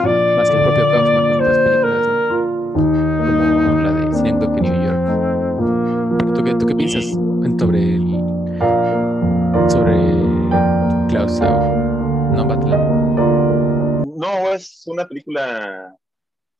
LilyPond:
<<
  \new Staff \with { instrumentName = "Alto saxophone" } { \time 3/4 \key bes \major \tempo 4 = 65 d''4. c''8 bes'8 r8 | ees'4. d'8 c'4 | bes2 r4 | r2. |
r2. | }
  \new Staff \with { instrumentName = "Grand piano" } { \time 3/4 \key bes \major r2. | r2. | r2. | <bes' d'' f''>4 <f' bes' d''>4 <bes' d'' g''>4 |
<bes' d'' f''>4. ees''8 <f' bes' d''>4 | }
  \new Staff \with { instrumentName = "Grand piano" } { \time 3/4 \key bes \major bes,,8 d8 bes8 d'8 bes'8 f'8 | ees,8 <bes ees'>8 ees,8 <bes c'>8 f,8 <a ees'>8 | bes,,8 f8 bes8 f8 f,8 d'8 | \tuplet 3/2 { bes,,8 bes8 f,8 ees,8 f,8 bes8 f,8 bes8 d'8 } |
\tuplet 3/2 { d,8 bes8 d8 c8 d8 bes8 d8 bes8 d'8 } | }
>>